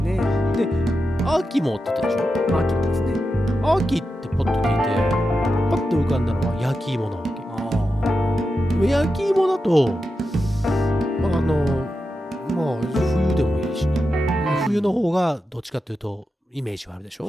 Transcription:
0.00 0.18 G#1 medium
0.00 0.16 A#3 medium
0.00 0.17 D4 medium
0.00 0.18 F4 medium
0.00 0.19 A4 medium
0.18 0.51 G1 medium
0.18 2.45 A#3 medium
0.18 2.46 D4 medium
0.23 2.47 E4 medium
0.23 1.83 G4 medium
0.23 muted conga soft
0.54 high conga medium
0.71 1.30 E1 medium
0.87 muted conga soft
0.87 high conga medium
1.19 muted conga soft
1.19 high conga soft
1.19 low conga medium
1.86 2.03 C5 soft
1.86 2.02 E5 medium
2.03 2.18 A#4 medium
2.03 2.17 D5 medium
2.03 high conga medium
2.18 2.35 A4 soft
2.18 2.35 C5 medium
2.18 muted conga soft
2.35 2.52 G4 soft
2.35 2.66 A#4 medium
2.35 high conga medium
2.48 3.09 F1 medium
2.48 4.41 A3 medium
2.48 4.42 C4 medium
2.48 4.43 E4 medium
2.48 low conga medium
2.54 4.44 G4 medium
2.83 muted conga soft
3.15 high conga medium
3.34 3.92 G1 medium
3.48 high conga medium
3.80 muted conga soft
3.80 high conga soft
3.80 low conga medium
4.32 4.47 F1 medium
4.45 4.63 G1 medium
4.45 5.44 A3 soft
4.45 5.44 C4 soft
4.45 4.80 E4 soft
4.45 4.80 A4 medium
4.45 4.63 G5 medium
4.64 4.78 A1 medium
4.64 4.78 G4 medium
4.64 4.78 F5 medium
4.64 high conga medium
4.79 4.96 C4 medium
4.79 4.96 A4 medium
4.79 4.96 D5 soft
4.79 5.09 A5 medium
4.96 5.10 G1 medium
4.96 5.42 A3 medium
4.96 5.42 F4 medium
4.96 5.11 A4 soft
4.96 5.11 C5 medium
4.96 high conga medium
5.11 5.28 A1 medium
5.11 5.28 F4 soft
5.11 5.29 A4 medium
5.11 5.43 C6 medium
5.11 muted conga soft
5.11 low conga medium
5.30 5.44 G#1 medium
5.30 5.43 D4 soft
5.30 5.45 F4 medium
5.42 5.74 G1 medium
5.42 8.01 A#3 medium
5.42 8.02 D4 medium
5.42 muted conga soft
5.46 8.03 F4 medium
5.46 5.54 G#4 medium
5.55 8.07 A4 medium
5.77 muted conga soft
5.77 high conga medium
5.95 6.54 F1 medium
6.10 high conga medium
6.42 high conga soft
6.42 low conga medium
6.75 muted conga soft
7.25 high conga medium
7.58 high conga medium
7.72 8.03 G#1 medium
7.72 muted conga soft
7.72 low conga medium
8.03 10.62 A#3 medium
8.03 10.63 D4 medium
8.03 muted conga soft
8.07 8.36 G1 medium
8.07 10.64 F4 medium
8.07 10.65 A4 medium
8.38 muted conga soft
8.38 high conga medium
8.57 9.15 F1 medium
8.70 muted conga soft
8.70 high conga medium
9.04 muted conga soft
9.04 high conga soft
9.04 low conga medium
9.36 muted conga soft
9.87 high conga medium
10.03 muted conga soft
10.19 high conga medium
10.34 10.64 G#1 medium
10.34 muted conga soft
10.34 low conga medium
10.64 10.97 G1 medium
10.64 12.91 A#3 medium
10.64 12.92 D4 medium
10.64 muted conga soft
10.69 12.93 E4 medium
10.69 12.94 G4 medium
11.01 high conga medium
11.18 11.77 E1 medium
11.33 high conga medium
11.67 high conga soft
11.67 low conga medium
12.32 muted conga soft
12.49 high conga medium
12.83 high conga medium
12.94 13.56 D2 medium
12.94 14.67 A3 medium
12.94 14.67 C4 medium
12.94 muted conga soft
12.94 low conga medium
12.99 14.67 E4 medium
12.99 14.67 F#4 medium
13.30 muted conga soft
13.30 low conga medium
13.63 muted conga soft
13.63 high conga medium
13.81 14.39 D2 medium
13.96 high conga medium
14.13 14.27 A3 soft
14.13 14.27 F#4 medium
14.28 14.45 C4 medium
14.28 14.45 A4 medium
14.28 high conga soft
14.28 low conga medium
14.46 14.60 E4 medium
14.46 14.60 C5 medium
14.61 14.67 C4 medium
14.61 14.67 A4 medium
14.61 muted conga soft

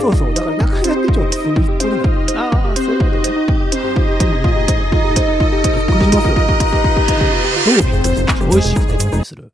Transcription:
0.00 0.12 D4 loud
0.00 0.12 G#4 medium
0.00 0.12 D5 loud
0.00 riser medium
0.12 0.20 F4 medium
0.12 0.75 D#5 medium
0.12 kick loud
0.24 0.32 G4 medium
0.36 0.44 C5 medium
0.36 closed hi-hat loud
0.48 0.56 D#4 medium
0.60 0.65 G5 medium
0.60 kick loud
0.72 0.80 G4 medium
0.84 1.06 C4 medium
0.84 0.89 C5 medium
0.84 1.06 C5 medium
0.84 closed hi-hat loud
0.96 1.06 G4 medium
1.08 1.71 D#4 loud
1.08 1.16 F4 medium
1.08 1.71 D#5 loud
1.08 kick loud
1.21 1.28 G4 medium
1.32 1.40 C5 medium
1.32 closed hi-hat loud
1.45 1.52 D#4 medium
1.56 1.61 G5 medium
1.56 kick loud
1.68 1.76 G4 loud
1.80 2.02 C4 medium
1.80 2.02 C5 medium
1.80 1.85 C5 medium
1.80 closed hi-hat loud
1.93 2.02 G4 medium
2.04 2.12 F4 medium
2.04 2.67 D#5 loud
2.04 kick loud
2.17 2.24 G4 medium
2.28 2.36 C5 medium
2.28 closed hi-hat loud
2.41 2.48 D#4 medium
2.52 2.57 G5 medium
2.52 kick loud
2.65 2.72 G4 loud
2.76 2.98 C4 medium
2.76 2.98 C5 medium
2.76 2.81 C5 medium
2.76 closed hi-hat loud
2.88 2.98 G4 medium
3.00 3.63 D#4 loud
3.00 3.08 F4 medium
3.00 3.63 D#5 loud
3.00 kick loud
3.12 3.20 G4 medium
3.24 3.32 C5 medium
3.24 closed hi-hat loud
3.36 3.44 D#4 medium
3.48 3.53 G5 medium
3.48 kick loud
3.60 3.68 G4 loud
3.72 3.94 C4 medium
3.72 3.77 C5 medium
3.72 3.94 C5 medium
3.72 closed hi-hat loud
3.84 3.94 G4 medium
3.96 4.42 D#4 loud
3.96 4.04 F4 medium
3.96 4.42 D#5 loud
3.96 kick loud
4.08 4.16 G4 medium
4.20 4.28 C5 medium
4.20 kick loud
4.20 closed hi-hat loud
4.32 4.40 D#4 medium
4.44 4.90 D#4 loud
4.44 4.52 F4 medium
4.44 4.90 D#5 loud
4.44 kick loud
4.56 4.64 G4 medium
4.68 4.76 C5 medium
4.68 kick loud
4.68 closed hi-hat loud
4.80 4.88 D#4 medium
4.92 5.38 D#4 loud
4.92 5.00 F4 medium
4.92 5.38 D#5 loud
4.92 kick loud
5.05 5.12 G4 medium
5.16 5.24 C5 medium
5.16 kick loud
5.16 closed hi-hat loud
5.29 5.36 D#4 medium
5.40 5.86 D#4 loud
5.40 5.48 F4 medium
5.40 5.86 D#5 loud
5.40 kick loud
5.53 5.60 G4 medium
5.64 5.72 C5 medium
5.64 kick loud
5.64 closed hi-hat loud
5.77 5.84 D#4 medium
5.88 6.10 D#4 loud
5.88 5.96 F4 medium
5.88 6.10 D#5 loud
5.88 kick loud
6.01 6.08 G4 medium
6.01 kick medium
6.12 6.34 D#4 loud
6.12 6.20 F4 medium
6.12 6.34 D#5 loud
6.12 kick loud
6.12 closed hi-hat loud
6.25 6.32 G4 medium
6.25 kick medium
6.36 6.58 D#4 loud
6.36 6.44 F4 medium
6.36 6.58 D#5 loud
6.36 kick loud
6.48 6.56 G4 medium
6.48 kick medium
6.60 6.82 D#4 loud
6.60 6.68 F4 medium
6.60 6.82 D#5 loud
6.60 kick loud
6.60 closed hi-hat loud
6.72 6.80 G4 medium
6.72 kick medium
6.84 7.06 D#4 loud
6.84 6.92 F4 medium
6.84 7.06 D#5 loud
6.84 kick loud
6.84 reverse cymbal medium
6.96 7.04 G4 medium
6.96 kick medium
7.08 7.30 D#4 loud
7.08 7.16 F4 medium
7.08 7.30 D#5 loud
7.08 kick loud
7.08 closed hi-hat loud
7.21 7.28 G4 medium
7.21 kick loud
7.32 7.40 F4 medium
7.44 7.52 G4 medium
7.56 7.64 F4 medium
7.69 7.76 G4 medium
7.80 8.43 C4 loud
7.80 8.43 C5 loud
7.80 kick loud
7.80 impact medium
7.80 shaker medium
7.93 8.01 F1 medium
7.93 8.00 G#4 medium
7.93 shaker soft
8.04 8.13 F1 loud
8.04 8.12 C5 medium
8.04 cross-stick medium
8.04 closed hi-hat loud
8.04 shaker medium
8.17 8.25 F1 medium
8.17 8.24 D#4 medium
8.17 shaker soft
8.28 8.33 G#5 medium
8.28 kick loud
8.28 clap loud
8.28 shaker soft
8.40 8.49 F1 medium
8.40 8.48 G4 loud
8.40 cross-stick medium
8.40 shaker soft
8.51 8.61 F1 loud
8.51 9.23 G#3 loud
8.51 9.23 G#4 loud
8.51 8.57 C5 medium
8.51 closed hi-hat loud
8.51 shaker loud
8.64 8.73 F1 medium
8.64 8.76 G#4 medium
8.64 shaker soft
8.76 8.84 D#4 medium
8.76 kick loud
8.76 cross-stick medium
8.76 shaker medium
8.88 8.97 F1 medium
8.88 8.96 D5 medium
8.88 shaker soft
9.00 9.09 G1 loud
9.00 9.08 C5 medium
9.00 closed hi-hat loud
9.00 shaker loud
9.12 9.21 F1 medium
9.12 9.20 D#4 medium
9.12 cross-stick medium
9.12 shaker soft

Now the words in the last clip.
そうそう。だから中崎町の隅っこになるのかなああ、そういうことね。はい。うん、うん、うん、うん、びっくりしますよ、この店。うん。うん、どうびっくりするんでしょう美味しくてびっくりする。